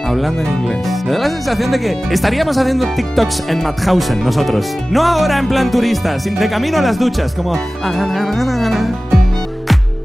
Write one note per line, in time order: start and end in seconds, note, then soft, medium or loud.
0.00 0.44 D4 medium
0.00 0.06 F#4 medium
0.05 0.97 B1 loud
0.05 0.81 B2 medium
0.05 1.24 F#4 medium
0.05 0.27 D5 medium
0.27 0.65 B4 medium
0.27 0.47 B4 medium
0.44 0.82 F#3 medium
0.44 0.54 B3 medium
0.44 0.84 B3 medium
0.44 0.83 B3 loud
0.44 0.83 D4 medium
0.44 0.55 F#4 medium
0.44 0.83 F#4 loud
0.44 0.66 A4 medium
0.44 0.55 D5 loud
0.44 0.55 F#5 medium
0.66 1.05 B4 medium
0.66 0.88 B4 medium
0.83 1.22 F#3 medium
0.83 0.94 B3 medium
0.83 1.22 B3 loud
0.83 1.41 B3 medium
0.83 1.22 D4 loud
0.83 0.94 F#4 loud
0.83 1.22 F#4 medium
0.83 0.94 D5 medium
0.83 1.06 D5 medium
0.83 0.95 F#5 medium
1.06 1.60 B4 medium
1.06 1.26 E5 loud
1.24 1.54 F#1 medium
1.24 1.99 F#2 medium
1.24 1.80 F#4 medium
1.24 1.48 F#5 medium
1.45 1.99 B3 medium
1.45 1.66 D5 medium
1.63 1.97 B1 medium
1.63 1.84 F#3 medium
1.63 1.73 B3 loud
1.63 1.84 B3 medium
1.63 1.84 D4 medium
1.63 1.73 F#4 medium
1.63 1.83 F#4 medium
1.63 2.20 B4 soft
1.63 1.85 B4 medium
1.63 1.74 D5 loud
1.63 1.74 F#5 loud
1.84 2.02 D4 soft
1.84 2.02 F#4 medium
1.84 2.06 C#5 medium
2.02 2.36 C#2 medium
2.02 2.40 F#3 medium
2.02 2.13 B3 medium
2.02 2.41 B3 medium
2.02 2.41 D4 medium
2.02 2.41 F#4 medium
2.02 2.13 F#4 medium
2.02 2.41 F#4 medium
2.02 2.13 D5 medium
2.02 2.34 D5 medium
2.02 2.13 F#5 loud
2.24 2.42 B3 medium
2.42 3.34 D2 loud
2.42 2.80 D3 medium
2.42 2.64 F#4 medium
2.64 3.21 F#4 medium
2.81 3.19 D3 medium
2.81 3.19 A3 medium
2.81 2.92 A3 medium
2.81 3.20 D4 medium
2.81 3.20 F#4 medium
2.81 2.92 F#4 medium
2.81 3.38 B4 medium
2.81 2.92 D5 loud
2.81 3.02 G5 medium
2.81 2.92 A5 loud
3.03 3.41 D4 medium
3.03 3.23 F5 medium
3.21 3.59 D3 medium
3.21 3.31 A3 medium
3.21 3.59 A3 medium
3.21 3.59 D4 loud
3.21 3.59 F#4 medium
3.21 3.31 F#4 medium
3.21 3.59 F#4 loud
3.21 3.31 D5 medium
3.21 3.44 F#5 medium
3.21 3.31 A5 loud
3.42 4.21 D4 medium
3.42 3.62 E5 medium
3.60 4.52 A1 medium
3.60 4.36 A2 loud
3.60 3.82 F#4 medium
3.60 3.83 D5 medium
3.82 4.40 F#4 medium
3.82 4.03 C#5 medium
4.00 4.38 D3 loud
4.00 4.10 A3 loud
4.00 4.38 A3 medium
4.00 4.38 D4 medium
4.00 4.10 F#4 medium
4.00 4.38 F#4 loud
4.00 4.56 B4 medium
4.00 4.22 B4 medium
4.00 4.10 D5 loud
4.00 4.10 A5 loud
4.21 4.61 D4 medium
4.21 4.41 A#4 medium
4.39 4.77 D3 medium
4.39 4.49 A3 medium
4.39 4.77 A3 loud
4.39 4.77 D4 medium
4.39 4.49 F#4 medium
4.39 4.79 F#4 medium
4.39 4.78 F#4 medium
4.39 4.60 A4 medium
4.39 4.49 D5 medium
4.39 4.49 A5 medium
4.60 5.40 D4 medium
4.60 4.79 G4 medium
4.78 5.70 B1 loud
4.78 5.54 B2 loud
4.78 4.98 F#4 medium
4.78 5.00 F#4 medium
4.99 5.19 E4 medium
4.99 5.58 F#4 medium
5.18 5.56 F#3 loud
5.18 5.28 B3 loud
5.18 5.56 B3 loud
5.18 5.56 D4 loud
5.18 5.39 F#4 medium
5.18 5.28 F#4 medium
5.18 5.56 F#4 loud
5.18 5.75 B4 medium
5.18 5.28 D5 loud
5.18 5.28 F#5 loud
5.39 5.77 B3 medium
5.39 5.58 A4 medium
5.56 5.77 F#3 medium
5.56 5.67 B3 medium
5.56 5.78 B3 medium
5.56 5.78 D4 loud
5.56 5.67 F#4 loud
5.56 6.36 F#4 medium
5.56 5.77 F#4 loud
5.56 5.79 B4 medium
5.56 5.67 D5 medium
5.56 5.68 F#5 medium
5.78 5.96 B3 medium
5.78 5.97 D4 soft
5.78 5.96 F#4 medium
5.78 5.98 C#5 loud
5.96 6.71 F#2 medium
5.96 6.88 F#2 medium
5.96 6.53 B3 medium
5.96 7.14 D5 medium
6.36 6.74 F#3 medium
6.36 6.46 B3 loud
6.36 6.74 B3 loud
6.36 6.74 D4 medium
6.36 6.57 F#4 medium
6.36 6.46 F#4 medium
6.36 6.74 F#4 loud
6.36 6.46 D5 medium
6.36 6.46 F#5 loud
6.57 6.75 F#4 medium
6.75 7.13 F#3 medium
6.75 7.13 B3 medium
6.75 6.85 B3 medium
6.75 7.13 D4 loud
6.75 7.35 F#4 medium
6.75 6.85 F#4 medium
6.75 7.13 F#4 medium
6.75 6.86 D5 medium
6.75 6.86 F#5 medium
6.97 7.14 B3 medium
7.14 8.06 D2 medium
7.14 7.52 D3 medium
7.14 7.71 D4 medium
7.36 7.53 F#4 medium
7.54 7.91 D3 medium
7.54 7.64 A3 medium
7.54 7.91 A3 medium
7.54 7.92 D4 medium
7.54 7.92 F#4 medium
7.54 7.64 F#4 loud
7.54 7.92 F#4 loud
7.54 7.64 D5 medium
7.54 7.64 A5 medium
7.54 7.74 B5 medium
7.75 8.29 D4 medium
7.75 7.95 G#5 medium
7.92 8.30 D3 medium
7.92 8.30 A3 loud
7.92 8.03 A3 medium
7.92 8.31 D4 medium
7.92 8.13 F#4 medium
7.92 8.31 F#4 loud
7.92 8.03 F#4 medium
7.92 8.03 D5 medium
7.92 8.17 A5 medium
7.92 8.04 A5 medium
8.14 8.31 F#4 medium
8.14 8.35 G5 loud
8.32 9.23 B1 medium
8.32 9.07 B2 loud
8.32 8.53 F#4 medium
8.32 8.54 F#5 medium
8.54 9.07 F#4 medium
8.54 8.73 E5 medium
8.71 8.92 F#3 medium
8.71 8.81 B3 medium
8.71 8.92 B3 medium
8.71 8.92 D4 loud
8.71 8.81 F#4 loud
8.71 8.91 F#4 medium
8.71 9.28 B4 medium
8.71 8.92 D5 medium
8.71 8.82 D5 medium
8.71 8.82 F#5 loud
8.92 9.31 B3 medium
8.92 9.11 D4 soft
8.92 9.10 F#4 medium
8.92 9.12 B4 medium
9.10 9.45 F#3 medium
9.10 9.20 B3 medium
9.10 9.45 B3 medium
9.10 9.45 D4 loud
9.10 9.20 F#4 loud
9.10 9.45 F#4 medium
9.10 9.45 F#4 loud
9.10 9.32 D5 medium
9.10 9.21 D5 medium
9.10 9.21 F#5 medium
9.32 9.45 B3 medium
9.32 9.45 F#5 loud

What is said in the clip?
hablando en inglés. Me da la sensación de que estaríamos haciendo TikToks en Mauthausen nosotros. No ahora en plan turista, sin de camino a las duchas, como... "Ah, na, na, na, na".